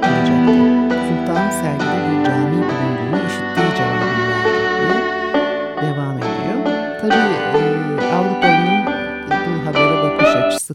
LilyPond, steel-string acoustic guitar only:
\new Staff \with { instrumentName = "Steel-string acoustic guitar" } { \time 4/4 \key g \major \tempo 4 = 68 <e, b, e g b e'>8 <e g b e'>8 <e g b e'>8 <e g b e'>8 <g, d g b d' g'>4 <g b d' g'>8 <g b d'>8 | <d fis a d' fis'>8 <a d' fis'>8 <fis a d' fis'>8 <a d' fis'>4. <fis a d' fis'>8 <a d' fis'>8 | <g, d g b d' g'>8 <g b d' g'>8 <g b d' g'>8 <g b d' g'>4 <g b d' g'>8 <g b d' g'>4 | }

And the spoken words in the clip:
kılacaktı? Sultan sergide bir cami bulunduğunu işittiği cevabını verdi diye devam ediyor. Tabii e, Avrupalı'nın bu habere bakış açısı